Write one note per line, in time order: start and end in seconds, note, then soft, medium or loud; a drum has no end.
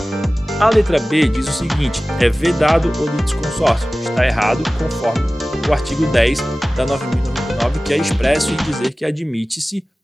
0.00 0.29 G2 loud
0.00 0.12 C5 medium
0.00 1.23 D5 medium
0.00 1.23 E6 medium
0.12 0.27 G3 loud
0.12 0.27 G4 medium
0.12 0.27 A4 medium
0.12 0.27 A#4 medium
0.12 0.27 G5 loud
0.24 kick loud
0.24 closed hi-hat medium
0.37 0.66 G1 medium
0.37 closed hi-hat soft
0.48 0.73 G3 loud
0.48 0.73 G4 medium
0.48 0.73 A4 medium
0.48 0.73 A#4 medium
0.48 0.73 F5 loud
0.48 open hi-hat loud
0.61 closed hi-hat soft
0.72 0.81 F1 medium
0.72 kick loud
0.72 clap loud
0.72 open hi-hat medium
0.86 1.21 G3 loud
0.86 1.21 G4 medium
0.86 1.21 A4 medium
0.86 1.21 A#4 medium
0.86 1.21 G5 loud
0.86 closed hi-hat soft
0.97 open hi-hat loud
1.10 cross-stick medium
1.10 closed hi-hat soft
1.22 1.52 C2 loud
1.22 1.32 A4 medium
1.22 8.90 C5 medium
1.22 8.90 C6 medium
1.22 kick loud
1.22 closed hi-hat medium
1.35 1.52 A4 medium
1.35 closed hi-hat medium
1.47 1.63 C4 medium
1.47 1.63 A4 medium
1.47 1.63 A#4 medium
1.47 1.63 D5 medium
1.47 1.63 E5 loud
1.47 open hi-hat loud
1.47 ride medium
1.60 1.67 C2 medium
1.60 closed hi-hat soft
1.71 kick loud
1.71 clap loud
1.71 closed hi-hat medium
1.84 1.99 C4 medium
1.84 1.99 A4 medium
1.84 1.99 A#4 medium
1.84 1.99 D5 medium
1.84 1.99 E5 medium
1.84 closed hi-hat medium
1.96 2.25 G1 loud
1.96 open hi-hat loud
1.96 ride medium
2.09 2.24 C4 medium
2.09 2.24 A4 medium
2.09 2.24 A#4 medium
2.09 2.24 D5 medium
2.09 2.24 G5 loud
2.20 kick loud
2.20 closed hi-hat medium
2.33 2.62 C2 medium
2.33 closed hi-hat medium
2.45 2.61 C4 loud
2.45 2.61 A4 medium
2.45 2.61 A#4 medium
2.45 2.61 D5 medium
2.45 2.61 E5 loud
2.45 open hi-hat loud
2.45 ride medium
2.69 2.99 A#1 medium
2.69 kick loud
2.69 clap loud
2.69 closed hi-hat medium
2.83 3.04 A#3 medium
2.83 3.04 A4 medium
2.83 3.04 A#4 medium
2.83 3.04 C5 medium
2.83 3.04 D5 loud
2.83 closed hi-hat soft
2.94 open hi-hat loud
2.94 ride medium
3.07 3.41 A#3 medium
3.07 3.41 A4 medium
3.07 3.41 A#4 medium
3.07 3.41 C5 medium
3.07 3.41 D5 medium
3.07 cross-stick medium
3.07 closed hi-hat soft
3.19 3.48 A#1 loud
3.19 3.27 G4 medium
3.19 kick loud
3.19 closed hi-hat medium
3.32 3.39 G4 medium
3.32 closed hi-hat medium
3.43 3.59 A#3 medium
3.43 3.59 A4 medium
3.43 3.59 A#4 medium
3.43 3.59 C5 medium
3.43 3.59 D5 loud
3.43 open hi-hat loud
3.43 ride medium
3.56 3.63 A#1 medium
3.56 closed hi-hat soft
3.67 kick loud
3.67 clap loud
3.67 closed hi-hat medium
3.81 3.96 A#3 medium
3.81 3.96 A4 medium
3.81 3.96 A#4 medium
3.81 3.96 C5 medium
3.81 3.96 D5 medium
3.81 closed hi-hat medium
3.93 4.22 A#2 loud
3.93 open hi-hat loud
3.93 ride medium
4.05 4.20 A#3 loud
4.05 4.20 A4 medium
4.05 4.20 A#4 medium
4.05 4.20 C5 medium
4.05 4.20 F5 loud
4.17 kick loud
4.17 closed hi-hat medium
4.30 4.59 A#1 medium
4.30 closed hi-hat medium
4.42 4.58 A#3 loud
4.42 4.58 A4 medium
4.42 4.58 A#4 medium
4.42 4.58 C5 medium
4.42 4.58 D5 loud
4.42 open hi-hat loud
4.42 ride medium
4.55 closed hi-hat soft
4.66 4.96 A#1 medium
4.66 kick loud
4.66 clap loud
4.66 open hi-hat medium
4.79 5.01 A#3 medium
4.79 5.01 A4 medium
4.79 5.01 A#4 medium
4.79 5.01 C5 medium
4.79 5.01 D5 loud
4.79 closed hi-hat soft
4.91 open hi-hat loud
4.91 ride medium
5.04 5.37 D3 medium
5.04 5.37 F4 medium
5.04 5.37 A4 medium
5.04 5.37 C5 medium
5.04 5.37 D5 medium
5.04 cross-stick medium
5.04 closed hi-hat soft
5.16 5.45 D2 loud
5.16 5.26 A4 medium
5.16 kick loud
5.16 closed hi-hat medium
5.28 closed hi-hat medium
5.40 5.56 D3 loud
5.40 5.56 F4 medium
5.40 5.56 A4 medium
5.40 5.56 C5 medium
5.40 5.56 D5 loud
5.40 open hi-hat loud
5.40 ride medium
5.53 5.60 D2 medium
5.53 5.61 G4 medium
5.53 closed hi-hat soft
5.64 5.73 G4 medium
5.64 kick loud
5.64 clap loud
5.64 closed hi-hat medium
5.78 5.93 D3 medium
5.78 5.93 F4 medium
5.78 5.93 A4 medium
5.78 5.93 C5 medium
5.78 5.93 D5 medium
5.78 closed hi-hat medium
5.89 6.19 A1 loud
5.89 open hi-hat loud
5.89 ride medium
6.02 6.17 D3 medium
6.02 6.17 F4 medium
6.02 6.17 A4 medium
6.02 6.17 C5 medium
6.02 6.17 E5 loud
6.14 kick loud
6.14 closed hi-hat medium
6.27 6.56 D2 medium
6.27 closed hi-hat medium
6.39 6.54 D3 loud
6.39 6.54 F4 medium
6.39 6.56 A4 medium
6.39 6.54 A4 medium
6.39 6.54 C5 medium
6.39 6.54 D5 loud
6.39 open hi-hat loud
6.39 ride medium
6.51 closed hi-hat soft
6.63 6.93 G1 medium
6.63 kick loud
6.63 clap loud
6.63 closed hi-hat medium
6.76 6.98 G3 medium
6.76 6.98 G4 medium
6.76 6.98 A4 medium
6.76 6.98 A#4 medium
6.76 6.98 E5 loud
6.76 closed hi-hat medium
6.88 open hi-hat loud
6.88 ride medium
7.01 7.34 G3 medium
7.01 7.34 G4 medium
7.01 7.34 A4 medium
7.01 7.34 A#4 medium
7.01 7.34 F5 medium
7.01 cross-stick medium
7.01 closed hi-hat soft
7.12 7.42 G1 loud
7.12 kick loud
7.12 closed hi-hat medium
7.25 closed hi-hat medium
7.37 7.53 G3 loud
7.37 7.53 G4 medium
7.37 7.53 A4 medium
7.37 7.53 A#4 medium
7.37 7.53 F5 loud
7.37 clap medium
7.37 open hi-hat loud
7.37 ride medium
7.50 7.57 G1 medium
7.50 7.99 C5 medium
7.50 closed hi-hat soft
7.61 kick loud
7.61 clap loud
7.61 closed hi-hat medium
7.74 7.89 G3 medium
7.74 7.89 G4 medium
7.74 7.89 A4 medium
7.74 7.89 A#4 medium
7.74 7.89 F5 medium
7.74 closed hi-hat medium
7.86 8.15 G2 loud
7.86 cross-stick medium
7.86 open hi-hat loud
7.86 ride medium
7.99 8.14 G3 loud
7.99 8.14 G4 medium
7.99 8.14 A4 medium
7.99 8.14 A#4 medium
7.99 8.14 G5 loud
7.99 closed hi-hat soft
8.11 kick loud
8.11 snare medium
8.11 closed hi-hat medium
8.24 8.53 D2 medium
8.24 snare medium
8.24 closed hi-hat medium
8.35 8.60 G3 medium
8.35 8.60 G4 medium
8.35 8.60 A4 medium
8.35 8.60 A#4 medium
8.35 8.60 F5 loud
8.35 open hi-hat loud
8.35 ride medium
8.48 snare medium
8.48 closed hi-hat soft
8.59 8.68 F1 loud
8.59 snare medium
8.59 clap loud
8.59 open hi-hat medium
8.73 8.90 G3 loud
8.73 8.90 G4 medium
8.73 8.90 A4 medium
8.73 8.90 A#4 medium
8.73 8.90 G5 loud
8.73 closed hi-hat medium
8.84 snare loud
8.84 open hi-hat loud
8.84 ride medium